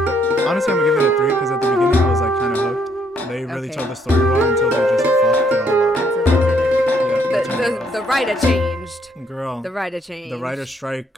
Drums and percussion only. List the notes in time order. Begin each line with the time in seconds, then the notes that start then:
0.23 riq
0.38 riq, darbuka tek
0.68 darbuka ka
0.99 riq, darbuka tek
1.62 riq, darbuka tek
1.93 riq, darbuka dum
2.40 riq
2.54 riq, darbuka tek
2.85 darbuka ka
3.16 riq, darbuka tek
3.78 riq, darbuka tek
4.09 riq, darbuka dum
4.57 riq
4.72 riq, darbuka tek
5.33 riq, darbuka tek
5.95 riq, darbuka tek
6.26 riq, darbuka dum
6.73 riq
6.88 riq, darbuka tek
7.20 riq
7.50 riq, darbuka tek
7.81 darbuka tek
7.89 darbuka ka
7.97 darbuka tek
8.05 darbuka ka
8.12 riq, darbuka tek
8.20 darbuka ka
8.28 darbuka tek
8.36 darbuka ka
8.43 riq, darbuka dum